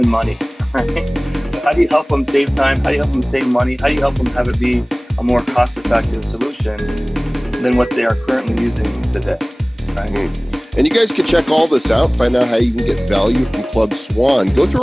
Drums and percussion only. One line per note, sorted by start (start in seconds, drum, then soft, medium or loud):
0.03 kick loud
0.03 crash medium
0.03 ride medium
0.13 ride soft
0.22 ride medium
0.41 snare loud
0.41 open hi-hat medium
0.51 ride soft
0.60 kick loud
0.60 ride medium
0.78 ride medium
0.88 snare medium
0.97 ride medium
1.07 ride soft
1.16 snare loud
1.16 ride medium
1.26 snare medium
1.35 snare loud
1.35 open hi-hat medium
1.45 snare soft
1.53 snare loud
1.53 open hi-hat medium
1.63 snare medium
1.72 ride medium
1.91 snare loud
1.91 ride medium
2.10 kick medium
2.10 ride medium
2.28 snare loud
2.28 open hi-hat medium
2.38 snare soft
2.47 kick medium
2.47 ride medium
2.57 snare loud
2.57 ride medium
2.66 snare soft
2.76 kick medium
2.76 ride medium
2.84 snare loud
2.84 open hi-hat medium
2.95 ride soft
3.03 kick loud
3.03 ride medium
3.13 ride soft
3.22 ride medium
3.41 snare loud
3.41 open hi-hat medium
3.51 ride soft
3.60 kick loud
3.60 ride medium
3.79 ride medium
3.89 snare medium
3.97 snare loud
3.97 ride medium
4.07 snare soft
4.16 kick medium
4.16 ride medium
4.26 snare loud
4.26 ride medium
4.35 snare soft
4.45 kick medium
4.45 ride medium
4.54 kick loud
4.54 ride medium
4.64 snare medium
4.72 ride medium
4.91 snare loud
4.91 ride medium
5.10 kick loud
5.10 ride medium
5.29 ride medium
5.39 snare soft
5.48 snare loud
5.48 ride medium
5.58 kick loud
5.66 ride medium
5.76 snare medium
5.85 snare loud
5.85 open hi-hat medium
5.95 snare loud
5.95 open hi-hat medium
6.04 kick loud
6.04 ride medium
6.14 ride soft
6.22 ride medium
6.41 snare loud
6.41 open hi-hat medium
6.51 ride soft
6.60 kick loud
6.60 ride medium
6.78 ride medium
6.89 snare medium
6.97 ride medium
7.07 ride soft
7.16 snare loud
7.16 ride medium
7.26 snare medium
7.35 snare loud
7.35 open hi-hat medium
7.45 snare soft
7.53 snare loud
7.53 open hi-hat medium
7.64 snare medium
7.72 ride medium
7.91 snare loud
7.91 ride medium
8.10 kick loud
8.10 ride medium
8.28 snare loud
8.28 open hi-hat medium
8.39 snare soft
8.47 kick medium
8.47 ride medium
8.57 snare loud
8.57 ride medium
8.66 snare soft
8.76 kick medium
8.76 ride medium
8.85 snare loud
8.85 open hi-hat medium
8.95 ride soft
9.03 kick loud
9.03 ride medium
9.13 ride soft
9.22 ride medium
9.41 snare loud
9.41 open hi-hat medium
9.51 ride soft
9.60 kick loud
9.60 ride medium
9.78 ride medium
9.88 snare medium
9.97 ride medium
10.07 ride soft
10.16 snare loud
10.16 ride medium
10.26 snare medium
10.35 ride medium
10.53 snare loud
10.53 open hi-hat medium
10.64 ride soft
10.72 ride medium
10.91 snare loud
10.91 ride medium
11.10 snare loud
11.10 open hi-hat medium
11.20 snare medium
11.20 open hi-hat medium
11.24 snare medium
11.24 open hi-hat medium
11.29 snare loud
11.29 open hi-hat medium
11.39 snare loud
11.39 open hi-hat medium
11.47 snare loud
11.47 open hi-hat medium
11.57 snare loud
11.57 open hi-hat medium
11.66 ride medium
11.76 snare medium
11.85 snare loud
11.85 ride medium
11.95 kick medium
12.04 kick loud
12.04 ride medium
12.04 tambourine medium
12.14 closed hi-hat soft
12.14 ride soft
12.22 open hi-hat medium
12.22 ride medium
12.32 closed hi-hat soft
12.41 snare loud
12.41 open hi-hat medium
12.41 tambourine medium
12.51 ride soft
12.60 kick medium
12.60 ride medium
12.60 tambourine medium
12.79 ride medium
12.79 tambourine medium
12.89 snare medium
12.97 ride medium
12.97 tambourine medium
13.08 ride soft
13.16 snare loud
13.16 ride medium
13.16 tambourine medium
13.26 snare medium
13.35 snare loud
13.35 open hi-hat medium
13.35 tambourine medium
13.45 snare soft
13.54 snare loud
13.54 open hi-hat medium
13.54 tambourine medium
13.64 snare medium
13.73 ride medium
13.73 tambourine medium
13.83 closed hi-hat soft
13.91 snare loud
13.91 ride medium
13.91 tambourine loud
14.10 kick loud
14.10 ride medium
14.10 tambourine medium
14.28 snare loud
14.28 open hi-hat medium
14.28 tambourine medium
14.39 snare soft
14.47 kick medium
14.47 snare loud
14.47 ride medium
14.47 tambourine medium
14.57 snare loud
14.57 snare soft
14.57 ride medium
14.66 snare soft
14.66 tambourine loud